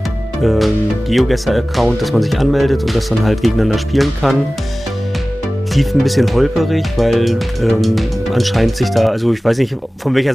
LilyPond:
<<
  \new Staff \with { instrumentName = "Soft synth lead" } { \time 4/4 \key g \mixolydian \tempo 4 = 106 e''8 d''4 b'8 a'8 b'4. | a'2. r8 e''8 | d''8 b'4 a'8 b'4. e''8 | d''8 b'4 a'8 b'4. f''8 | }
  \new Staff \with { instrumentName = "Synth pluck" } { \time 4/4 \key g \mixolydian <a e' f' d''>8 <a e' f' d''>8 <a e' f' d''>8 <a e' f' d''>8 <a e' f' d''>8 <a e' f' d''>8 <a e' f' d''>8 <a e' f' d''>8 | <a e' f' d''>8 <a e' f' b'>8 <a e' f' d''>8 <a e' f' d''>8 <a e' f' d''>8 <a e' f' d''>8 <a e' f' d''>8 <a e' f' c''>8 | <b f' g' d''>8 <b f' g' d''>8 <b f' g' d''>8 <b f' g' d''>8 <b f' g' d''>8 <b f' g' a'>8 <b f' g' d''>8 <b f' g' d''>8 | <b f' g' d''>8 <b f' g' d''>8 <b f' g' b'>8 <b f' g' d''>8 <b f' g' d''>8 <b f' g' b'>8 <b f' g' d''>8 <b f' g' f''>8 | }
  \new Staff \with { instrumentName = "FM bass" } { \clef bass \time 4/4 \key g \mixolydian g,8 d,4 a,,8 r8 d,4 d8~ | d8 d,4 a,,8 r8 d,4 d8 | r8 g,4 g,8. g,16 g,4 g,8~ | g,8 g,4 g,8. g,16 g,4 g,8 | }
  \new DrumStaff \with { instrumentName = "Drums" } \drummode { \time 4/4 bd4 <hc bd>4 bd4 <hc bd>4 | bd4 <hc bd>4 bd4 <hc bd>4 | <cymc bd sn>4 <bd sn>4 <bd sn>4 <bd sn>4 | <bd sn>16 hh8 hh16 <bd sn>16 hh8 hh16 <bd sn>16 hh8 hh16 <bd sn>16 hh8 hh16 | }
>>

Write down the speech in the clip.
ähm, GeoGuessr-Account, dass man sich anmeldet und das dann halt gegeneinander spielen kann. Lief ein bisschen holperig, weil ähm, anscheinend sich da, also ich weiß nicht, von welcher